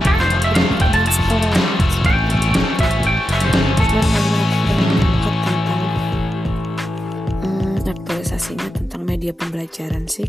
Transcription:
0.05 picked electric bass F1, overdriven electric guitar F3 A3 C4, clean electric guitar A4, kick, closed hi-hat
0.20 clean electric guitar C5
0.30 overdriven electric guitar F3 A3 C4, closed hi-hat
0.42 clean electric guitar E5, closed hi-hat
0.55 overdriven electric guitar F3 A3 C4, clean electric guitar F5, snare, closed hi-hat
0.80 picked electric bass F1, overdriven electric guitar F3 A3 C4, clean electric guitar G5, kick, closed hi-hat
0.93 clean electric guitar A5, closed hi-hat
1.06 overdriven electric guitar F3 A3 C4, clean electric guitar A5, closed hi-hat
1.30 overdriven electric guitar F3 A3 C4, closed hi-hat
1.43 closed hi-hat
1.55 overdriven electric guitar F3 A3 C4, snare, closed hi-hat
1.79 picked electric bass F1, overdriven electric guitar F3 A3 C4, kick, closed hi-hat
1.93 closed hi-hat
2.04 picked electric bass A1, overdriven electric guitar E3 A3 C#4, clean electric guitar G5, kick, closed hi-hat
2.30 overdriven electric guitar E3 A3 C#4, closed hi-hat
2.42 closed hi-hat
2.54 overdriven electric guitar E3 A3 C#4, snare, closed hi-hat
2.79 picked electric bass A1, overdriven electric guitar E3 A3 C#4, clean electric guitar E5, kick, closed hi-hat
2.91 closed hi-hat
3.03 overdriven electric guitar E3 A3 C#4, clean electric guitar G5, closed hi-hat
3.28 picked electric bass F#1, overdriven electric guitar E3 A3 C#4, closed hi-hat
3.32 clean electric guitar E5
3.40 clean electric guitar C5, snare, closed hi-hat
3.53 picked electric bass G1, overdriven electric guitar E3 A3 C#4, snare, closed hi-hat
3.77 picked electric bass A1, overdriven electric guitar E3 A3 C#4, clean electric guitar A4, kick, closed hi-hat
3.89 closed hi-hat
4.02 picked electric bass A1, overdriven electric guitar E3 A3, kick, crash
4.07 overdriven electric guitar C#4
4.78 snare
4.90 snare
5.02 kick

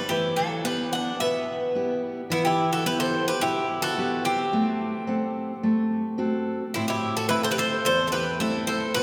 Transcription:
0.09 steel-string acoustic guitar E3, bouzouki E3 G4
0.36 bouzouki F#3 A4
0.65 bouzouki G3 B4, steel-string acoustic guitar B3 E4 G4
0.93 bouzouki D4 F#5
1.20 steel-string acoustic guitar B2, bouzouki B3 E5
1.75 steel-string acoustic guitar B3 E4 G4
2.30 steel-string acoustic guitar E3, bouzouki B3 E4
2.45 bouzouki E4 G4
2.73 bouzouki F#4 A4
2.86 steel-string acoustic guitar B3 E4 G4, bouzouki G4 B4
3.00 bouzouki A4 C5
3.28 bouzouki G4 B4
3.41 steel-string acoustic guitar B2, bouzouki E4 G4
3.82 bouzouki F#4 A4
3.98 steel-string acoustic guitar B3 E4 G4
4.25 bouzouki C4 G4
4.53 steel-string acoustic guitar A3
5.07 steel-string acoustic guitar C4 A4 F#5
5.63 steel-string acoustic guitar A3
6.18 steel-string acoustic guitar C4 F#4 A4
6.74 steel-string acoustic guitar A2, bouzouki C4 E4
6.88 bouzouki E4 G4
7.17 bouzouki F#4 A4
7.29 steel-string acoustic guitar A3 C4 E4, bouzouki E4 B4
7.43 bouzouki A4 C5
7.51 bouzouki G4 B4
7.58 bouzouki A4 C5
7.85 steel-string acoustic guitar E2, bouzouki A4 C5
8.07 bouzouki A4 C5
8.12 bouzouki G4 B4
8.40 steel-string acoustic guitar A3 C4 E4, bouzouki E4 A4
8.67 bouzouki A4 C5
8.94 steel-string acoustic guitar B2, bouzouki F#4 B4

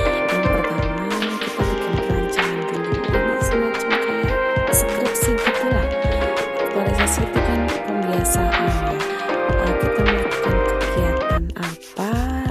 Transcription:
Already playing: 808-style bass C3, felt piano D#3 C4 D4 A#4, nylon-string guitar D#3 A#3 D4, ambient pad A#4 D5 C6 D6, alto saxophone D5
0.05 nylon-string guitar C3, felt piano D#3 C4 D4 F4, cross-stick, closed hi-hat
0.25 808-style bass C2, nylon-string guitar D#3, kick
0.43 felt piano D3 C4 D4 C5, nylon-string guitar D4, closed hi-hat
0.50 felt piano D#3
0.63 nylon-string guitar A#3, cross-stick
0.82 nylon-string guitar D#3, closed hi-hat
1.02 nylon-string guitar D4
1.20 nylon-string guitar A#3, snare, open hi-hat
1.40 nylon-string guitar D#3, snare
1.59 808-style bass G#1, felt piano G#3 C4 G4 A#4, ambient pad G#3 G5 A#5, nylon-string guitar G#3, alto saxophone G4, kick, crash
1.79 nylon-string guitar C4
1.98 808-style bass G#2, nylon-string guitar A#4, kick, closed hi-hat
2.17 nylon-string guitar G4
2.36 nylon-string guitar C4, clap, closed hi-hat
2.56 nylon-string guitar A#4
2.75 808-style bass G#1, alto saxophone G#4, kick, closed hi-hat
2.84 closed hi-hat
2.94 nylon-string guitar C4, closed hi-hat
3.04 closed hi-hat
3.13 felt piano G#3 C4 G4 A#4, nylon-string guitar G#3, alto saxophone C5, closed hi-hat
3.32 808-style bass G#1, nylon-string guitar C4, kick
3.51 felt piano G#3 C4 G4 A#4, nylon-string guitar A#4, alto saxophone A#4, closed hi-hat
3.71 nylon-string guitar G4
3.90 nylon-string guitar C4, clap, closed hi-hat
4.09 808-style bass G#1, nylon-string guitar A#4, kick
4.28 nylon-string guitar G4, alto saxophone C5, closed hi-hat
4.48 nylon-string guitar C4
4.67 808-style bass A#1, nylon-string guitar A#2, felt piano G#3 C#4 F4 A#4, alto saxophone C#5, ambient pad F5 G#5, kick, closed hi-hat
4.86 nylon-string guitar G#3
5.05 808-style bass A#1, nylon-string guitar F4, alto saxophone A#4, kick, closed hi-hat
5.25 nylon-string guitar C#4
5.44 nylon-string guitar G#3, alto saxophone C5, clap, closed hi-hat
5.63 nylon-string guitar F4
5.83 808-style bass A#1, nylon-string guitar C#4, alto saxophone C#5, kick, closed hi-hat
5.92 closed hi-hat
6.02 nylon-string guitar G#3, closed hi-hat
6.12 closed hi-hat
6.20 nylon-string guitar A#2, felt piano G#3 C#4 F4 C#5, closed hi-hat
6.40 808-style bass A#1, nylon-string guitar G#3, kick
6.59 felt piano G#3 C#4 F4 A#4, nylon-string guitar F4, closed hi-hat
6.79 nylon-string guitar C#4
6.98 nylon-string guitar G#3, clap, closed hi-hat
7.17 808-style bass A#2, nylon-string guitar F4, kick
7.36 nylon-string guitar A#2, felt piano F3 D4 D#4 G4, ambient pad G4 D6 D#6, open hi-hat
7.56 nylon-string guitar G3
7.75 808-style bass A#1, nylon-string guitar A#2, alto saxophone F4, kick, closed hi-hat
7.94 nylon-string guitar G3
8.13 808-style bass F2, nylon-string guitar F4, kick, closed hi-hat
8.33 nylon-string guitar D4
8.52 nylon-string guitar G3, clap, closed hi-hat
8.71 nylon-string guitar F4
8.90 808-style bass A#1, nylon-string guitar D4, alto saxophone G4, kick, closed hi-hat
9.00 closed hi-hat
9.10 nylon-string guitar G3, closed hi-hat
9.19 closed hi-hat
9.28 nylon-string guitar A#2, felt piano F3 D4 D#4 F4, alto saxophone C5, closed hi-hat
9.48 808-style bass A#2, nylon-string guitar G3, kick
9.67 felt piano F3 D4 D#4 F4, nylon-string guitar F4, alto saxophone A#4, closed hi-hat
9.75 felt piano G4
9.86 nylon-string guitar D4
10.05 nylon-string guitar G3, clap, closed hi-hat
10.25 808-style bass C3, nylon-string guitar F4, kick
10.43 nylon-string guitar C3, felt piano D3 D#3 C4 A#4, ambient pad A#4 C5 C6, alto saxophone C5, closed hi-hat
10.63 808-style bass G2, nylon-string guitar D#3
10.82 808-style bass C2, nylon-string guitar C3, kick, closed hi-hat
11.02 nylon-string guitar D#3
11.21 808-style bass C2, alto saxophone D#5, kick, closed hi-hat

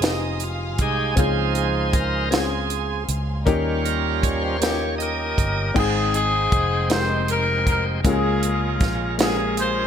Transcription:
Already playing: fingered electric bass F1, upright piano D#4 F4 G#4, string section F5 G#5 C6 D#6
0.00 upright piano C4 D#4 F4 G4, snare, closed hi-hat
0.06 tonewheel organ D#4, upright piano G#4
0.40 tonewheel organ F4, closed hi-hat
0.79 fingered electric bass C2, tonewheel organ G#3 G4 G#4, kick, closed hi-hat
0.83 tonewheel organ D#4
1.16 fingered electric bass C#2, upright piano C#3 C4 C#4 F4 G#4, tonewheel organ F3 D#4 C5, string section C6, kick, closed hi-hat
1.55 tonewheel organ G#4, closed hi-hat
1.93 tonewheel organ A#4, kick, closed hi-hat
2.26 tonewheel organ A#4
2.31 upright piano C4 C#4 F4 G#4, tonewheel organ G#4, snare, closed hi-hat
2.70 closed hi-hat
3.09 fingered electric bass C#2, closed hi-hat
3.45 fingered electric bass D#2, upright piano D#3 A#3 C#4 D#4 G4, tonewheel organ G3 C#4 F4, string section D#5 G5 A#5, kick, closed hi-hat
3.85 tonewheel organ A#4, closed hi-hat
4.23 tonewheel organ C#5, kick, closed hi-hat
4.41 tonewheel organ C5
4.58 upright piano A#3 C#4 D#4, tonewheel organ C#5, closed hi-hat
4.62 upright piano F4, horn section G4, snare
4.98 horn section C#4 G4 A#4, tonewheel organ D#5, closed hi-hat
5.38 fingered electric bass G1, kick, closed hi-hat
5.74 fingered electric bass G#1, upright piano G#2 G#3 C4 D#4 G#4 G5, tonewheel organ G#3 C4 D#4 C5 G5, horn section C4 D#4 G#4, kick, crash
6.14 horn section C4 D#4 G#4, closed hi-hat
6.52 fingered electric bass F1, kick, closed hi-hat
6.89 upright piano G#3 C4 D#4 G4 A#4, horn section C5, snare, closed hi-hat
7.28 horn section A#4, closed hi-hat
7.67 horn section A#4, kick, closed hi-hat
8.03 fingered electric bass C#2, upright piano C#3 G#3 A#3 C#4 F4 G4, tonewheel organ G#3 A#3 C#4 F4 A#4, horn section F4, kick, closed hi-hat
8.08 horn section G#4
8.13 upright piano G#4
8.43 closed hi-hat
8.81 fingered electric bass A#1, kick, snare, closed hi-hat
9.18 upright piano G#3 A#3 C#4 F4 G4, snare, closed hi-hat
9.22 horn section G#4, upright piano G#4
9.57 horn section F4 G#4 C5, closed hi-hat

